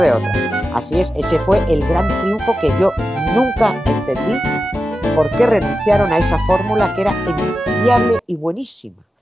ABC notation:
X:1
M:4/4
L:1/8
Q:"Swing" 1/4=204
K:E
V:1 name="Accordion"
z g2 f z4 | [K:Am] e c c2 d e3 | g e e2 f g3 | ^f d d2 e f3 |
z B c ^d e f g a | g a ^g b a =g f e | ^d ^F A ^c d3 c |]
V:2 name="Steel-string acoustic guitar"
[D,F,^B,DG] z [D,F,B,DG] [B,DG] [E,=B,=DG] z [E,B,DG] z | [K:Am] [E,G,CEA] z [E,G,CEA] z [E,G,CEA] z [E,G,CEA] z | [F,CEA] z [F,CEA] z [F,CEA] z [F,CEA] z | [D,A,C^FA] z [D,A,CFA] z [D,A,CFA] z [D,A,CFA] z |
[E,A,DEA] z [E,A,DEA] z [E,A,DEA] z [E,A,DEA] z | [F,CEA] z [F,CEA] z [F,CEA] z [F,CEA] z | [B,,^F,A,^D^F] z [B,,F,A,DF] z [B,,F,A,DF] z [B,,F,A,DF] z |]
V:3 name="Upright bass" clef=bass
G,,2 F,,2 E,,2 B,,,2 | [K:Am] A,,,2 G,,,2 C,,2 E,,2 | F,,2 G,, z A,,2 E, z | D,2 A,, z D,, z ^F,, z |
E,,2 A,,,2 B,,,2 E,,,2 | F,,, z G,,,2 A,,,2 _B,,,2 | B,,,2 ^D,, z ^G,,2 ^F,,2 |]